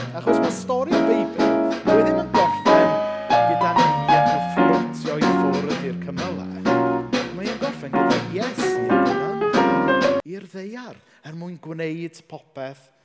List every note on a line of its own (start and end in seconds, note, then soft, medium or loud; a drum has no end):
0.00 0.41 B2 medium
0.27 0.42 G#3 medium
0.27 0.42 A#3 medium
0.27 0.42 C#4 medium
0.27 0.42 E4 medium
0.42 0.89 F#2 medium
0.42 brush sweep soft
0.42 snare soft
0.90 1.37 E2 medium
0.90 1.19 G#3 medium
0.90 1.19 A#3 soft
0.90 1.20 C#4 soft
0.90 1.20 E4 medium
0.90 snare soft
1.38 1.85 C#2 medium
1.38 1.67 G#3 medium
1.38 1.67 A#3 soft
1.38 1.67 C#4 medium
1.38 1.68 E4 medium
1.38 snare medium
1.38 hi-hat pedal soft
1.70 snare soft
1.85 2.32 B1 medium
1.85 2.15 F#3 medium
1.85 2.15 G#3 medium
1.85 2.15 C#4 medium
1.85 2.16 D#4 medium
1.85 brush sweep soft
1.85 snare soft
2.33 2.63 G1 medium
2.33 2.67 A#5 medium
2.33 snare medium
2.33 hi-hat pedal medium
2.65 2.81 F#3 medium
2.65 2.81 G#3 medium
2.65 2.81 C#4 medium
2.65 2.82 D#4 medium
2.65 3.28 D#5 medium
2.65 3.28 G#5 medium
2.65 3.11 B5 loud
2.65 muted upright bass stroke soft
2.65 snare medium
2.65 ride medium
2.82 3.29 G#1 medium
3.29 3.77 A#1 medium
3.29 4.07 D5 medium
3.29 4.07 F5 medium
3.29 3.60 G#5 medium
3.29 brush sweep soft
3.29 snare soft
3.61 3.77 B5 medium
3.76 4.25 D2 medium
3.76 4.06 A#5 medium
3.76 snare medium
3.76 hi-hat pedal medium
4.08 4.54 G#5 loud
4.08 snare soft
4.13 4.72 D5 medium
4.13 4.72 F5 medium
4.25 4.72 F2 medium
4.25 snare soft
4.57 4.72 F#3 medium
4.57 4.72 A#3 medium
4.57 4.72 C#4 medium
4.57 4.73 F4 medium
4.73 5.20 D#2 medium
4.73 brush sweep soft
4.73 snare soft
5.04 snare soft
5.21 5.69 F#2 medium
5.21 5.50 F#3 medium
5.21 5.50 A#3 medium
5.21 5.50 C#4 medium
5.21 5.51 F4 medium
5.21 snare medium
5.21 hi-hat pedal medium
5.52 snare soft
5.69 6.16 F2 medium
5.69 snare soft
6.16 6.64 F#2 medium
6.16 brush sweep soft
6.16 snare soft
6.65 7.12 B1 medium
6.65 6.94 F#3 medium
6.65 6.94 A#3 medium
6.65 6.94 C#4 medium
6.65 6.94 F4 medium
6.65 snare soft
7.13 7.59 C#2 medium
7.13 snare medium
7.13 hi-hat pedal medium
7.44 snare soft
7.61 8.08 D#2 medium
7.61 brush sweep soft
7.61 snare soft
7.93 8.08 F#3 medium
7.93 8.08 A#3 medium
7.93 8.08 C#4 medium
7.93 8.09 F4 medium
8.09 8.39 A#1 medium
8.09 snare medium
8.09 hi-hat pedal medium
8.41 muted upright bass stroke soft
8.41 snare soft
8.57 8.74 C#2 medium
8.57 snare soft
8.62 8.90 F#4 medium
8.74 8.90 A#1 soft
8.89 9.05 F#1 medium
8.89 9.04 G3 medium
8.89 9.04 C4 medium
8.89 9.04 C#4 medium
8.89 9.05 F4 medium
9.05 9.52 D#2 medium
9.05 brush sweep soft
9.05 snare soft
9.10 9.38 G4 medium
9.41 9.55 G#4 medium
9.53 9.70 F2 medium
9.53 10.20 G3 medium
9.53 10.20 C4 soft
9.53 10.20 C#4 medium
9.53 10.20 F4 medium
9.53 snare medium
9.53 hi-hat pedal medium
9.58 9.86 A#4 medium
9.70 9.85 D#2 medium
9.86 10.00 C#2 medium
9.86 10.02 C5 medium
10.01 10.20 G2 medium
10.01 10.20 C#5 medium
10.01 snare medium
10.01 hi-hat pedal medium